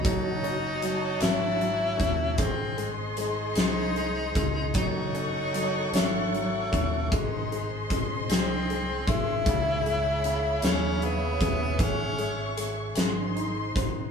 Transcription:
Already playing: F#4
0.03 F#1 F#3 D#4 C#5 F#5 A5, kick, closed hi-hat
0.44 C#4, closed hi-hat
0.82 F#3, closed hi-hat
1.21 G#1 C#4 E4, snare, closed hi-hat
1.59 F#3, closed hi-hat
1.97 D#2 C#4, kick, closed hi-hat
2.37 G#1 G#3 C4 G#4 C5 D#5 C6, kick, closed hi-hat
2.78 G#3, closed hi-hat
3.17 G#3 D#4, closed hi-hat
3.56 C2 G#3, snare, closed hi-hat
3.96 G#3, closed hi-hat
4.35 C#2 G#3, kick, closed hi-hat
4.74 F#1 F#3 D#4 A4 C#5 F#5 C#6, kick, closed hi-hat
5.14 C#4, closed hi-hat
5.54 F#3, closed hi-hat
5.93 G#1 C#4 E4, snare, closed hi-hat
6.33 F#3, closed hi-hat
6.72 D#2 C#4, kick, closed hi-hat
7.11 G#1 G#3 D#4 G#4 C5 D#5 C6, kick, closed hi-hat
7.52 G#3, closed hi-hat
7.90 G#3, kick, closed hi-hat
8.28 C2 G#3 C4, snare, closed hi-hat
8.70 G#3, closed hi-hat
9.07 G#1 G#3 E4, kick, closed hi-hat
9.44 C#2 C#5 E5 B5, kick, closed hi-hat
9.48 C#3
9.86 G#3, closed hi-hat
10.24 C#3, closed hi-hat
10.62 D#2 G#3 C#4, snare, closed hi-hat
11.02 C#3 B3, closed hi-hat
11.41 D#2 G#3, kick, closed hi-hat
11.78 G#1 G#3 C#6, kick, closed hi-hat
11.83 C#4
12.18 G#3, closed hi-hat
12.57 G#3, closed hi-hat
12.95 G#1 G#3 C5 D#5 C6, snare, closed hi-hat
13.36 D#4, closed hi-hat
13.75 G#1 C5, kick, closed hi-hat

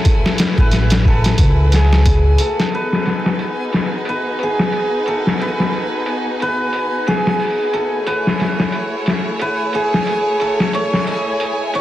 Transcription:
Already playing: A3 E4 F#4 A4 C#5 E5 G#5
0.05 B4, kick, closed hi-hat
0.26 snare
0.38 snare, closed hi-hat
0.58 A1 B4, kick
0.71 snare, closed hi-hat
0.90 snare, closed hi-hat
1.05 A4, kick
1.24 snare, closed hi-hat
1.38 C#2, kick, closed hi-hat
1.72 G#4, snare, closed hi-hat
1.93 snare
2.06 kick, closed hi-hat
2.38 A4, closed hi-hat
2.60 snare
2.71 B3 D#4 F#4 B4 G#5, closed hi-hat
2.93 snare
3.05 snare, closed hi-hat
3.26 snare
3.39 closed hi-hat
3.73 snare, closed hi-hat
4.05 B4, closed hi-hat
4.39 closed hi-hat
4.43 G#4
4.59 snare
4.72 closed hi-hat
5.06 A4, closed hi-hat
5.27 snare
5.40 B4, closed hi-hat
5.60 snare
5.73 closed hi-hat
6.06 closed hi-hat
6.40 B4, closed hi-hat
6.73 closed hi-hat
7.07 G#4, snare, closed hi-hat
7.27 snare
7.40 open hi-hat
7.73 A4, closed hi-hat
8.05 A3 E4 B4 C#5, closed hi-hat
8.27 snare
8.40 snare, closed hi-hat
8.60 snare
8.72 closed hi-hat
9.06 snare, closed hi-hat
9.39 B4, closed hi-hat
9.73 G#4, closed hi-hat
9.94 snare
10.07 closed hi-hat
10.40 A4, closed hi-hat
10.60 snare
10.73 C#5 G#5, closed hi-hat
10.94 snare
11.07 D#5, closed hi-hat
11.40 closed hi-hat
11.74 C#5, closed hi-hat

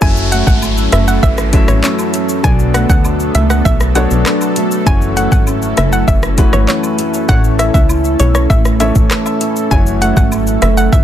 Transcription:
0.01 F#1 F#2 F#3 A3 C#4 E4 A4 E5 G#5, kick, downlifter, high woodblock, shaker
0.17 shaker
0.32 A3 F#5, closed hi-hat, cabasa, shaker
0.47 G#1 F#5, kick, shaker
0.62 C#4, high woodblock, shaker
0.77 shaker
0.92 F#1 A3 E5, cross-stick, closed hi-hat, cabasa, shaker
1.08 F#5, shaker
1.23 G#1 E3 E5, kick, shaker
1.38 cross-stick, shaker
1.52 F#3 A3 C#4 E4 A4 E5, kick, closed hi-hat, cabasa, high woodblock, shaker
1.68 A1 C#5, cross-stick, shaker
1.83 C#4 C#5, clap, shaker
1.99 high woodblock, shaker
2.14 A3, closed hi-hat, cabasa, shaker
2.29 shaker
2.43 B1 B2 F#3 B3 D4 A4 D5 G#5, kick, high woodblock, shaker
2.59 shaker
2.74 A3 F#5, cross-stick, closed hi-hat, cabasa, shaker
2.90 D2 F#5, kick, shaker
3.05 D4, high woodblock, shaker
3.20 shaker
3.35 C#2 A3 E5, closed hi-hat, cabasa, shaker
3.50 F#5, cross-stick, shaker
3.65 B1 F#3 E5, kick, shaker
3.80 cross-stick, shaker
3.95 F#3 A3 B3 D4 A4 C#5 F#5, closed hi-hat, cabasa, high woodblock, shaker
4.11 B1, shaker
4.26 D4, cross-stick, clap, shaker
4.41 high woodblock, shaker
4.56 A3, closed hi-hat, cabasa, shaker
4.71 shaker
4.86 F#1 F#2 E3 A3 C#4 E4 F#4 C#5 G#5, kick, high woodblock, shaker
5.02 shaker
5.17 A3 F#5, closed hi-hat, cabasa, shaker
5.32 G#1 F#5, kick, shaker
5.47 C#4, high woodblock, shaker
5.62 shaker
5.77 F#1 A3 E5, cross-stick, closed hi-hat, cabasa, shaker
5.93 F#5, shaker
6.08 F#1 E3 E5, kick, shaker
6.23 cross-stick, shaker
6.37 E3 A3 C#4 F#4 B4, kick, closed hi-hat, cabasa, high woodblock, shaker
6.53 G#1 C#5, cross-stick, shaker
6.68 C#4 C#5, clap, shaker
6.83 high woodblock, shaker
6.99 A3, closed hi-hat, cabasa, shaker
7.14 shaker
7.28 A1 A2 E3 A3 C#4 A4 C#5 F#5, kick, high woodblock, shaker
7.44 shaker
7.59 C#4 E5, cross-stick, closed hi-hat, cabasa, shaker
7.74 C#2 E5, kick, shaker
7.89 E4, high woodblock, shaker
8.04 shaker
8.20 B1 C#4 C#5, closed hi-hat, cabasa, shaker
8.35 C#5, cross-stick, shaker
8.50 A1 A3 E5, kick, shaker
8.65 cross-stick, shaker
8.80 E3 A3 C#4 A4 C#5 E5, closed hi-hat, cabasa, high woodblock, shaker
8.95 A1, kick, shaker
9.11 E4, cross-stick, clap, shaker
9.26 high woodblock, shaker
9.41 C#4, closed hi-hat, cabasa, shaker
9.56 shaker
9.71 F#1 F#2 E3 F#3 A3 C#4 F#4 C#5 G#5, kick, high woodblock, shaker
9.86 shaker
10.02 A3 F#5, closed hi-hat, cabasa, shaker
10.17 G#1 F#5, kick, shaker
10.32 C#4, high woodblock, shaker
10.47 shaker
10.62 F#1 A3 E5, cross-stick, closed hi-hat, cabasa, shaker
10.77 F#5, shaker
10.93 G#1 E3 E5, kick, shaker

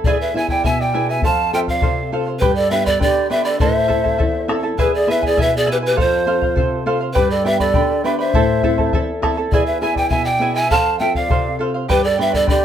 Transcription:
0.04 E2 E4 G#4 B4 D5 E5 G#5, bombo low
0.20 B4 E5
0.34 B3 E4 G#4 B4 E5 G#5
0.48 E4 B4 D5 G5 G#5, bombo low
0.64 B2 E4 B4 E5 G#5, bombo low
0.80 D5 G5
0.94 B3 E4 G#4 B4 E5 G#5
1.09 E4 B4 E5 G#5
1.22 F2 A4 C5 F5 A5, bombo low
1.53 C4 F4 A4 C5 E5 F5 G5
1.68 C5 D5 F5, bombo low
1.82 C3 A4 C5 F5, bombo low
2.12 C4 F4 A4 C5 F5
2.27 C5 F5
2.39 G2 G4 B4 D5 G5 B5, bombo low
2.55 A4 D5
2.71 B3 D4 G4 B4 D5 E5 G5 B5
2.86 A4 B4 D5 B5, bombo low
3.00 D3 B4 D5 G5 B5, bombo low
3.04 G4
3.30 B3 D4 G4 B4 D5 E5 G5 B5
3.45 A4 B4 D5 B5
3.60 A2 E4 A4 C5 E5 A5, bombo low
3.88 C4 E4 A4 E5 A5, bombo low
4.04 E4 A4 A5, bombo low
4.18 E2 E4 A4 E5 A5, bombo low
4.48 C4 E4 A4 E5 A5, bombo rim
4.63 E4 A4 A5
4.78 E2 E4 G#4 B4 E5 G#5, bombo low
4.95 G#4 D5
5.07 B3 E4 G#4 B4 E5 G#5
5.22 E4 B4 G#5, bombo low
5.26 G#4 D5
5.37 B2 E4 B4 E5 G#5, bombo low
5.41 B4 E5
5.56 G#4 D5
5.66 B3 E4 G#4 B4 E5 G#5
5.71 G4 B4
5.82 E4 B4 G#5
5.86 G4 B4
5.96 F2 A4 C5 F5, bombo low
6.01 F4
6.26 C4 F4 A4 C5 F5
6.41 C5 F5, bombo low
6.56 C3 A4 C5 F5, bombo low
6.86 C4 F4 A4 C5 F5
7.01 C5 F5
7.13 G2 G4 B4 D5 G5 B5, bombo low
7.30 A4 D5
7.44 B3 D4 G4 B4 D5 E5 G5 B5
7.48 B4
7.60 A4 B4 D5 B5, bombo low
7.74 D3 B4 D5 G5 B5, bombo low
8.04 B3 D4 G4 B4 D5 E5 G5 B5
8.19 B4 C5 D5 E5 B5
8.34 A2 E4 A4 C5 E5 A5, bombo low
8.63 C4 E4 A4 E5 A5, bombo low
8.78 E4 A4 A5, bombo low
8.93 E2 E4 A4 E5 A5, bombo low
9.22 C4 E4 A4 E5 A5, bombo rim, bombo low
9.37 E4 A4 A5
9.51 E2 E4 G#4 B4 D5 E5 G#5, bombo low
9.66 B4 E5
9.81 B3 E4 G#4 B4 E5 G#5
9.94 D5 G5 G#5, bombo low
9.99 E4 B4
10.09 B2 E4 B4 E5 G#5, bombo low
10.25 D5 G5
10.39 B3 E4 G#4 B4 E5 G#5
10.55 E4 B4 E5 G#5
10.71 F2 A4 C5 F5 A5, bombo low
10.99 C4 F4 A4 C5 E5 F5 G5
11.15 C5 D5 F5, bombo low
11.29 C3 A4 C5 F5, bombo low
11.59 C4 F4 A4 C5 F5
11.74 C5 F5
11.88 G2 G4 B4 D5 G5 B5, bombo low
12.04 A4 D5
12.18 B3 D4 G4 B4 D5 E5 G5 B5
12.32 A4 B4 D5 B5, bombo low
12.47 D3 G4 B4 D5 G5 B5, bombo low

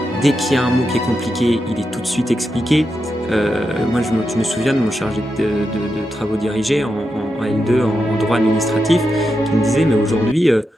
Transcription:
Already playing: F#2 F#3 B3 D#4 F#4 B4
0.10 F#2 A5
0.51 B3 F#4
0.90 D#4 F#4 B5
1.32 B3 F#4
1.72 D#4 F#4
2.13 B3 F#4
2.52 E2 F#3 E4 F#4 G#4 B4
2.94 G#3 F#4
3.36 E4 F#4
3.75 G#3 F#4 F#5
4.16 E4 F#4 D#5
4.59 G#3 F#4
5.02 C#2 G#3 E4 C#5
5.47 G#3 G#4
5.90 E4 G#4
6.34 G#3 G#4
6.78 C#4 E4 G#4
7.20 G#3 G#4
7.46 A2
7.50 E3
7.55 C#4
7.59 C#5
7.63 A1 A2 E4 G#4 A4 C#5
8.46 A3 C#4 C#5
8.88 D#4 B4
9.28 A3 C#4 A4 C#5
9.69 G#4
9.92 G#2
9.96 G#3
10.01 D#4
10.05 B4
10.09 G#1 G#2 B3 B4 D#5

